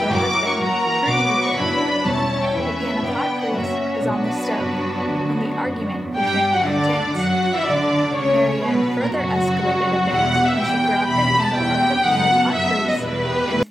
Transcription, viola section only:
0.00 0.10 G3 medium
0.00 0.57 E4 soft
0.11 0.58 F#3 soft
0.59 0.67 F#3 soft
0.59 1.07 A#3 soft
0.84 1.07 E3 soft
1.07 1.54 F#3 soft
1.07 1.55 B3 soft
1.56 2.04 F#3 soft
1.56 2.05 D4 soft
2.05 2.55 G3 soft
2.05 2.54 E4 soft
2.55 2.79 A3 soft
2.55 3.03 E4 soft
2.80 3.54 B3 soft
3.04 3.54 D4 soft
3.54 4.06 A#3 soft
3.54 4.06 C#4 soft
4.06 5.95 F#3 soft
4.06 5.92 B3 soft
6.16 6.51 G4 medium
6.53 6.66 F#4 soft
6.66 7.16 D4 medium
7.17 7.53 F#4 medium
7.54 7.66 E4 soft
7.67 8.16 D4 medium
8.16 8.64 C#4 medium
8.64 9.00 B3 medium
9.00 9.13 A#3 medium
9.13 10.08 F#3 medium
10.10 10.33 G3 soft
10.10 10.33 E4 soft
10.35 10.59 B3 soft
10.35 10.59 G4 soft
10.59 10.83 G3 soft
10.59 10.83 E4 soft
10.83 11.07 B3 soft
10.83 11.07 G4 soft
11.07 11.29 G3 medium
11.07 11.29 E4 soft
11.31 11.55 B3 soft
11.31 11.55 G4 medium
11.55 11.79 G3 soft
11.55 11.79 E4 soft
11.80 12.04 B3 soft
11.80 12.04 G4 medium
12.04 12.26 A3 medium
12.04 12.26 D#4 medium
12.28 12.52 B3 medium
12.28 12.52 F#4 soft
12.52 12.76 A3 soft
12.52 12.76 D#4 soft
12.76 13.00 B3 soft
12.76 13.00 F#4 soft
13.00 13.22 G3 medium
13.00 13.22 E4 soft
13.24 13.48 B3 medium
13.24 13.48 G4 soft
13.47 13.63 G3 soft
13.47 13.63 E4 medium

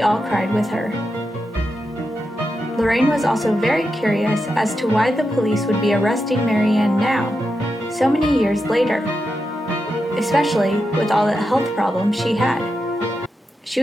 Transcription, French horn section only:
0.00 0.74 C4 medium
0.73 1.39 A#3 medium
1.56 3.19 A#3 medium
3.23 4.06 F4 medium
4.04 4.46 D#4 medium
4.46 4.68 A#3 medium
4.69 4.89 C4 medium
4.89 6.56 C#4 medium
6.57 7.40 C4 medium
7.39 7.68 A#3 medium
7.80 8.21 F4 medium
8.22 9.89 D#4 medium
9.89 10.72 A#4 medium
10.72 11.13 G#4 medium
11.14 11.35 F#4 medium
11.36 11.56 G#4 medium
11.55 12.37 A#4 medium
12.39 13.26 F4 medium

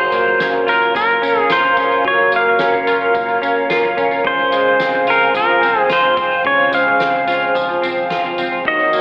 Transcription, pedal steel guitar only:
0.00 0.69 C5 loud
0.69 0.95 A#4 medium
0.96 1.40 A#4 medium
1.40 1.52 G#4 medium
1.52 2.07 C5 medium
2.08 2.32 C#5 loud
2.36 3.95 F5 loud
4.27 5.11 C5 loud
5.10 5.35 A#4 medium
5.37 5.81 A#4 medium
5.81 5.92 G#4 medium
5.93 6.46 C5 loud
6.47 6.74 C#5 loud
6.75 8.35 F5 loud
8.68 9.00 D#5 medium

